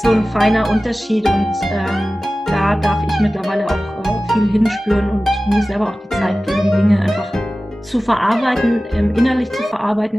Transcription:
0.03 upright bass A#1, ukulele C#4 F4 A#4 C#5, resonator guitar played with a steel bar G5
0.40 ukulele C#4 F4 C#5, resonator guitar played with a steel bar G#5
0.65 resonator guitar played with a steel bar F5
1.00 ukulele C#4 F4 C#5
1.25 upright bass F2, ukulele C#4 F4 A#4 C#5, resonator guitar played with a steel bar G5
1.61 upright bass F2, ukulele C#4 F4 C#5, resonator guitar played with a steel bar F5
1.85 ukulele C#4 F4 A#4 C#5, resonator guitar played with a steel bar G#5
2.22 ukulele C#4 F4 C#5, resonator guitar played with a steel bar G#5
2.46 upright bass D#2, ukulele D#4 G#4 A#4 C#5, resonator guitar played with a steel bar G5
2.82 ukulele D#4 G#4 C#5, resonator guitar played with a steel bar G#5
3.09 resonator guitar played with a steel bar F5
3.43 ukulele D#4 G#4 C#5, resonator guitar played with a steel bar D#5
3.69 upright bass D#2, ukulele D#4 G4 A#4 C#5, resonator guitar played with a steel bar G5
4.04 upright bass A#1, ukulele D#4 C#5, resonator guitar played with a steel bar G#5
4.29 ukulele D#4 G4 A#4 C#5, resonator guitar played with a steel bar A#5
4.65 resonator guitar played with a steel bar G5
4.90 upright bass C2, ukulele D#4 G4 A#4 C5
5.26 ukulele D#4 C5, resonator guitar played with a steel bar G#5
5.51 resonator guitar played with a steel bar F5
5.86 ukulele D#4 G4 C5
6.11 upright bass G2, ukulele D#4 G4 A#4 C5, resonator guitar played with a steel bar D#5
6.47 upright bass G2, ukulele D#4 G4 C5, resonator guitar played with a steel bar D#5
6.72 ukulele D#4 G4 A#4 C5
7.07 ukulele D#4 G4 C5, resonator guitar played with a steel bar F5
7.33 upright bass G#1, ukulele D#4 G4 G#4 C5
7.71 ukulele D#4 G#4
7.94 resonator guitar played with a steel bar D#5
8.31 resonator guitar played with a steel bar C#5
8.56 upright bass D#2, ukulele D#4 G4 G#4 C5, resonator guitar played with a steel bar C#5
8.67 resonator guitar played with a steel bar C5
8.91 upright bass D#2, ukulele D#4 G#4 C5
9.15 ukulele D#4 G4 G#4 C5, resonator guitar played with a steel bar C5
9.50 ukulele D#4 G#4 C5, resonator guitar played with a steel bar D#5

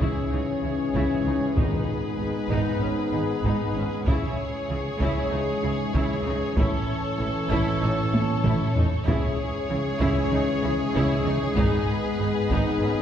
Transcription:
Already playing: trombone section G#2 G#3, woodwind section E3 C#4 G#4 C#5, french horn section E3 C#4, violin section G#4 C#5
0.00 cello section C#3, viola section E4, taiko
0.31 double bass section C#2, cello section C#3, viola section D#4
0.63 double bass section C#2, cello section C#3, viola section E4
0.94 double bass section C#2, cello section C#3, viola section E4, taiko
1.24 double bass section C#2, cello section C#3, viola section D#4
1.56 double bass section G#1, cello section G#2, timpani G#2, french horn section B3 D#4, woodwind section B3 D#4 D#5, viola section D#4, violin section B4, taiko
2.18 double bass section G#1, cello section G#2, viola section D#4
2.49 double bass section G#1, cello section G#2, viola section D#4, taiko
2.81 double bass section G#1, cello section G#2, viola section C#4
3.12 double bass section G#1, cello section G#2, viola section D#4
3.42 double bass section G#1, cello section G#2, viola section D#4, taiko
3.73 double bass section G#1, cello section G#2, viola section C#4
4.05 double bass section C#2, trombone section G#2 G#3, cello section C#3, french horn section E3 C#4, woodwind section E3 C#4 G#4 C#5, viola section E4, violin section G#4 C#5, taiko
4.69 double bass section C#2, cello section C#3, viola section E4
4.99 double bass section C#2, cello section C#3, viola section E4, taiko
5.31 double bass section C#2, cello section C#3, viola section D#4
5.62 double bass section C#2, cello section C#3, viola section E4
5.94 double bass section C#2, cello section C#3, viola section E4, taiko
6.25 double bass section C#2, cello section C#3, viola section D#4
6.57 double bass section A1, cello section A2, trombone section A2 E3, viola section E4, woodwind section A4, violin section A4, taiko
7.18 double bass section A1, cello section A2, viola section E4
7.50 double bass section A1, cello section A2, viola section E4, taiko
7.81 double bass section A1, cello section A2, viola section D#4
8.12 double bass section A1, cello section A2, viola section E4, taiko high
8.44 double bass section A1, cello section A2, viola section E4, taiko mid
8.75 double bass section A1, cello section A2, viola section D#4, taiko low
9.05 double bass section C#2, trombone section G#2 G#3, cello section C#3, woodwind section E3 C#4 G#4 C#5, french horn section E3 C#4, viola section E4, violin section G#4 C#5, taiko
9.69 double bass section C#2, cello section C#3, viola section E4
10.00 double bass section C#2, cello section C#3, viola section E4, taiko
10.31 double bass section C#2, cello section C#3, viola section D#4
10.62 double bass section C#2, cello section C#3, viola section E4, taiko mid
10.94 double bass section C#2, cello section C#3, viola section E4, taiko
11.24 double bass section C#2, cello section C#3, viola section D#4, taiko mid
11.55 double bass section G#1, cello section G#2, woodwind section B3 D#4 D#5, french horn section B3 D#4, viola section D#4, violin section B4, taiko
12.17 double bass section G#1, cello section G#2, viola section D#4
12.49 double bass section G#1, cello section G#2, viola section D#4, taiko
12.81 double bass section G#1, cello section G#2, viola section C#4

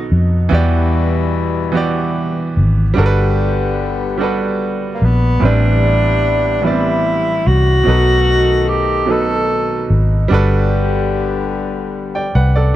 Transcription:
Already playing: grand piano B2 B3 D#4 F#4 A4, tenor saxophone D#4
0.12 fingered electric bass F2
0.49 fingered electric bass E2, horn section B2 E3 G3 E4, grand piano E3 B3 F#4 G4
0.54 grand piano D5
1.72 grand piano E3 B3 F#4 G4
1.77 grand piano D5
2.57 fingered electric bass G#1
2.94 fingered electric bass G1, horn section D3 G3 B3 G4, grand piano G3 D4 F#4
2.98 grand piano A4 A#4
3.06 grand piano B4
4.18 grand piano G3 D4 F#4 A4
4.23 grand piano B4
4.94 tenor saxophone A#3
5.02 fingered electric bass A#1, tenor saxophone B3
5.40 fingered electric bass A1, grand piano A2 E3 G3 C4, horn section G3 B3 E4 B4
5.44 grand piano D4 B4, tenor saxophone D4
6.62 grand piano A2 E3 G3 B3, tenor saxophone E4
6.66 grand piano D4 D5
6.71 grand piano C4
7.47 fingered electric bass C2, tenor saxophone F#4
7.84 fingered electric bass B1, grand piano B2 F#3 D#4, horn section D#3 A3 D#4 A4
7.88 grand piano A4 B4
8.68 tenor saxophone G4
9.06 grand piano B2 F#3 D#4
9.10 grand piano A4 B4, tenor saxophone A4
9.90 fingered electric bass G#1
10.28 fingered electric bass G1, horn section D3 G3 B3 G4, grand piano G3 D4 F#4
10.33 grand piano A4 B4
12.15 grand piano D5 G5
12.35 fingered electric bass C2, grand piano B4 F#5
12.55 grand piano A4 D5

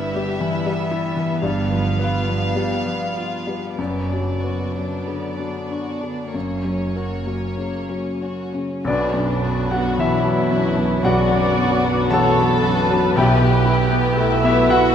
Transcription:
Already playing: double bass section G1, cello section G2, grand piano G2 G3 B4, viola section B3, violin section E4 E5
0.13 grand piano G3, violin section G4
0.40 grand piano E3, violin section E4
0.64 grand piano G3, violin section B3
0.91 violin section G3, grand piano E4
1.16 grand piano E3, violin section B3
1.40 double bass section G1, cello section G2, grand piano G2, violin section F5
1.44 violin section G3
1.71 grand piano F3, violin section B3
1.99 violin section F4, grand piano B4
2.27 grand piano F3, violin section B3
2.56 grand piano G3, violin section G3
2.85 grand piano F3, violin section B3
3.15 violin section F4, grand piano F4
3.46 grand piano G3, violin section B3
3.77 double bass section F#1, cello section F#2, grand piano F#2, viola section B3, violin section B3 D5
4.09 grand piano F#3, violin section D4
4.41 violin section F#4, grand piano B4
4.72 grand piano F#3, violin section D4
5.05 grand piano D3, violin section B3
5.38 grand piano F#3, violin section D4
5.71 grand piano D4, violin section F#4
6.01 grand piano D3, violin section D4
6.31 double bass section F#1, grand piano F#2, cello section F#2, violin section A#3 C#5, viola section A#3
6.64 grand piano F#3, violin section C#4
6.96 violin section F#4, grand piano A#4
7.27 grand piano F#3, violin section C#4
7.57 grand piano C#3, violin section A#3
7.89 grand piano F#3, violin section C#4
8.22 grand piano C#4, violin section F#4
8.55 grand piano C#3, violin section C#4
8.85 grand piano B1 D5, double bass section B1, timpani B2, cello section B2, bassoon F#3, clarinet B3, french horn section B3, violin section D4 F#4, cor anglais B4, flute section D5
8.89 grand piano D4 B4, french horn section F#4
9.14 grand piano F#2, violin section B3 D4
9.42 grand piano B3, violin section D4 F#4
9.69 grand piano F#3 F#4 F#5, violin section B3 D4 F#4
9.74 flute section F#5
9.99 double bass section B1, cello section B2, grand piano E3 E4 E5, violin section D4 E4 F#4, flute section E5
10.25 grand piano F#3, violin section B3 D4
10.51 grand piano F#2, violin section D4 F#4
10.77 grand piano F#3, violin section B3 D4
11.02 grand piano B1 F#4 D5 F#5, double bass section B1, cello section B2, violin section D4 F#4, viola section D5, flute section F#5
11.29 grand piano F#2, violin section B3 D4
11.57 grand piano B3, violin section D4 F#4
11.84 grand piano F#3, violin section B3 D4
12.10 double bass section B1, cello section B2, grand piano E3 A4 F#5 A5, violin section D4 F#4 A4, viola section C#5, flute section A5
12.38 grand piano F#3, violin section B3 D4
12.62 grand piano F#2, violin section D4 F#4, viola section B4
12.90 grand piano F#3, violin section B3 D4
13.16 grand piano B1 G4 E5 G5, double bass section B1, timpani B2, cello section B2, bassoon E3, clarinet B3, french horn section B3 E4, violin section E4 G4, cor anglais B4, flute section G5
13.41 grand piano B2, violin section B3 G4
13.66 grand piano E4, violin section E4
13.91 grand piano B3, violin section B3 G4
14.17 double bass section B1, cello section B2, grand piano A3, violin section E4, viola section E5
14.42 violin section B3 E4 G4, grand piano B3 E4 E5, flute section E5
14.70 grand piano B2 F#4 F#5, violin section E4 F#4, flute section F#5

